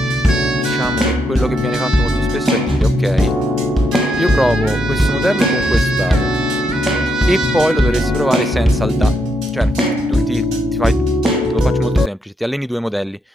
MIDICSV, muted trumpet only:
0, 0, Header, 1, 2, 480
1, 0, Start_track
1, 0, Tempo, 731707
1, 167, Time_signature, 4, 2, 24, 8
1, 7909, End_track
2, 0, Start_track
2, 0, Title_t, "Muted trumpet"
2, 0, Program_c, 0, 59
2, 0, Note_on_c, 0, 74, 97
2, 174, Note_off_c, 0, 74, 0
2, 186, Note_on_c, 0, 73, 104
2, 400, Note_off_c, 0, 73, 0
2, 426, Note_on_c, 0, 71, 85
2, 706, Note_off_c, 0, 71, 0
2, 903, Note_on_c, 0, 69, 89
2, 1829, Note_off_c, 0, 69, 0
2, 2578, Note_on_c, 0, 68, 89
2, 3067, Note_on_c, 0, 71, 94
2, 3077, Note_off_c, 0, 68, 0
2, 3544, Note_on_c, 0, 73, 102
2, 3554, Note_off_c, 0, 71, 0
2, 4028, Note_on_c, 0, 69, 94
2, 4038, Note_off_c, 0, 73, 0
2, 4411, Note_on_c, 0, 71, 92
2, 4421, Note_off_c, 0, 69, 0
2, 5702, Note_off_c, 0, 71, 0
2, 7909, End_track
0, 0, End_of_file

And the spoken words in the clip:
diciamo che quello che viene fatto molto spesso è dire ok, io provo questo modello con questo dato e poi lo dovresti provare senza il dato, cioè tu ti, ti fai lo faccio molto semplice, ti alleni due modelli.